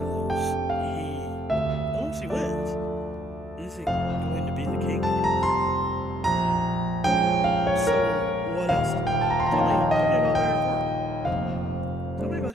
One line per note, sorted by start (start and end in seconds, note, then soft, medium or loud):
0.00 1.55 F1 soft
0.00 1.54 F2 medium
0.00 1.48 C3 soft
0.00 1.48 A3 soft
0.00 1.48 D4 soft
0.00 1.48 A4 soft
0.00 0.31 A5 medium
0.30 0.71 G5 medium
0.70 1.51 F5 medium
1.50 2.29 D2 soft
1.50 2.30 E5 medium
2.30 3.84 F3 soft
2.30 3.84 A3 soft
2.30 3.84 D4 soft
2.30 3.85 A4 soft
2.30 3.10 D5 medium
3.87 4.63 F1 medium
3.87 4.63 F2 medium
3.87 5.04 F5 loud
4.66 6.21 F3 soft
4.66 6.21 G3 soft
4.66 6.21 C4 soft
4.66 6.22 A4 soft
5.03 5.24 A5 loud
5.24 5.44 A#5 loud
5.43 6.24 C6 loud
6.24 7.03 A#1 medium
6.24 7.04 A#5 loud
7.04 8.67 F3 soft
7.04 8.67 G#3 soft
7.04 8.67 C#4 soft
7.04 8.68 C5 medium
7.04 7.46 G5 loud
7.44 7.66 F5 loud
7.67 7.88 C#5 loud
7.87 8.70 A#4 loud
8.69 9.49 D#1 medium
8.69 9.50 D#2 medium
8.69 9.06 F5 loud
9.07 9.21 G5 loud
9.21 9.32 A5 medium
9.30 9.40 A#5 medium
9.40 9.48 C6 medium
9.46 9.55 A#5 medium
9.51 11.22 F3 soft
9.51 11.22 A#3 medium
9.51 11.22 D#4 soft
9.51 11.23 C#5 medium
9.51 9.62 A5 medium
9.61 9.71 F5 medium
9.70 9.82 G5 medium
9.81 9.93 F5 medium
9.91 10.36 D#5 medium
10.35 11.25 G5 loud
11.25 12.16 F1 soft
11.25 12.16 F2 medium
11.25 12.50 F5 medium
12.18 12.50 G3 soft
12.18 12.50 A3 soft
12.18 12.50 D4 soft
12.18 12.50 C5 soft